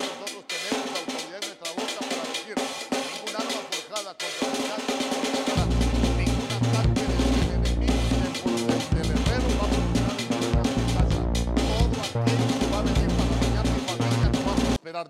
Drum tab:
HH |x---x---o---x---x---x---x---x---|x---x---x---o---x-o---x-x---x---|x---x---o---x-xxx---x-x-x-x-x-x-|x---x---x---x---x---x---x---xxxx|
SD |------------o-o---o-----------o-|--o-o-o-----o-----o-------o-o---|------------o-oo--o-o-o-o-o-o-o-|--o-o-o-o---o-o---o-o---o-o-oooo|
BD |--------------------------------|--------------------------------|--------------------------------|o---------------------o---------|

HH |x---x---o---x---x---x---x---x---|x---x---x---x---x---x---x---x---|x---x---o---x---x---x-x-x-x-x---|x---x---x---x---x---x---x---xxx-|
SD |--------o---o-o---o---o-------o-|--o-o-o-o---o-o---o-o---o-o-o---|--------o-----o-----o-o-o-o---o-|--o-o-o-o---o-o---o-o---o-o-ooo-|
BD |o-------------------------o-----|o---------------------o-------o-|o-----------o-------------------|o---------------------o---------|